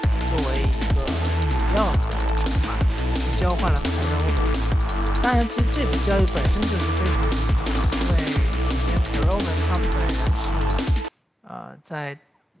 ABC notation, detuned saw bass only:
X:1
M:4/4
L:1/8
Q:1/4=173
K:C
V:1 name="Detuned saw bass" clef=bass
A,,, B,,,2 A,,,3 E,,2- | E,, A,,,3 A,,,3 A,,, | A,,, B,,,2 A,,,3 E,,2- | E,, A,,,3 G,,,2 z2 |
A,,, B,,,2 A,,,3 E,,2- | E,, A,,,3 A,,,3 z | A,,, B,,,2 A,,,3 E,,2- | E,, A,,,3 G,,,2 z2 |]